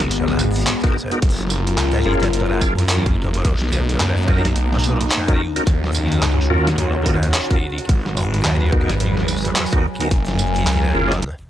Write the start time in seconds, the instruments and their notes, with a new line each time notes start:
Already playing: string section G#3 B3 F#4, ambient pad B3 G#4
0.00 detuned saw bass G#1, snare, closed hi-hat
0.11 detuned saw bass G#1, closed hi-hat
0.28 snare
0.39 tambourine
0.56 closed hi-hat
0.67 clap, closed hi-hat
0.84 tonewheel organ B3 D#4 F#4 A#4, kick, closed hi-hat
1.11 tonewheel organ B3 D#4 F#4 A#4, closed hi-hat
1.22 detuned saw bass F#1, string section F#3 F4 A#4, ambient pad F4, kick, closed hi-hat
1.34 ambient pad A#4
1.39 snare
1.47 snare, tambourine
1.56 snare
1.67 closed hi-hat
1.78 detuned saw bass C#2, clap, closed hi-hat
2.05 detuned saw bass F#1, tonewheel organ C#4 F4 G#4 A#4
2.23 snare, closed hi-hat
2.33 detuned saw bass F#1, closed hi-hat
2.61 tonewheel organ C#4 F4 G#4 A#4, kick, tambourine
2.78 detuned saw bass F#2, closed hi-hat
2.89 clap, closed hi-hat
3.06 detuned saw bass F#1, kick, closed hi-hat
3.34 closed hi-hat
3.45 detuned saw bass B1, string section A#3 B3 D#4, ambient pad D#4, kick, closed hi-hat
3.62 snare
3.72 tambourine
3.89 closed hi-hat
4.00 detuned saw bass F#2, clap, closed hi-hat
4.08 ambient pad A#5
4.28 tonewheel organ C#4 D#4 F#4 A#4, kick
4.45 detuned saw bass B1, snare, closed hi-hat
4.56 detuned saw bass B1, closed hi-hat
4.73 snare
4.84 tambourine
5.01 closed hi-hat
5.11 clap, closed hi-hat
5.28 tonewheel organ C#4 D#4 F#4 A#4, kick, closed hi-hat
5.56 tonewheel organ C#4 D#4 F#4 A#4, closed hi-hat
5.67 detuned saw bass D#2, string section D#3 C#4 F#4, kick, closed hi-hat
5.84 ambient pad C#5, snare
5.95 tambourine
6.09 ambient pad F#5, closed hi-hat
6.22 detuned saw bass C#2, clap
6.50 detuned saw bass D#2, tonewheel organ C#4 F4 F#4 A#4
6.67 snare, closed hi-hat
6.78 detuned saw bass D#2, closed hi-hat
7.06 tonewheel organ C#4 F4 F#4 A#4, kick, tambourine
7.23 closed hi-hat
7.34 clap, closed hi-hat
7.51 tonewheel organ C#4 F4 F#4 A#4, kick, closed hi-hat
7.78 closed hi-hat
7.89 detuned saw bass G#1, ambient pad F#3, string section G#3 B4, kick, closed hi-hat
7.99 ambient pad B4
8.06 snare
8.17 tambourine
8.34 closed hi-hat
8.45 detuned saw bass D#2, clap, closed hi-hat
8.72 tonewheel organ B3 D#4 F#4 A#4, kick
8.89 detuned saw bass G#1, ambient pad G#5, snare, closed hi-hat
9.00 detuned saw bass G#1, closed hi-hat
9.17 snare
9.28 tambourine
9.45 closed hi-hat
9.56 clap, closed hi-hat
9.73 tonewheel organ B3 D#4 F#4 A#4, kick, closed hi-hat
10.00 tonewheel organ B3 D#4 F#4 A#4, closed hi-hat
10.11 detuned saw bass F#1, string section F#3 F4 A#4, kick, closed hi-hat
10.28 snare
10.39 tambourine
10.55 ambient pad F5, closed hi-hat
10.67 detuned saw bass C#2, clap, closed hi-hat
10.94 detuned saw bass F#1, tonewheel organ C#4 F4 G#4 A#4
11.07 ambient pad A#5
11.12 snare, closed hi-hat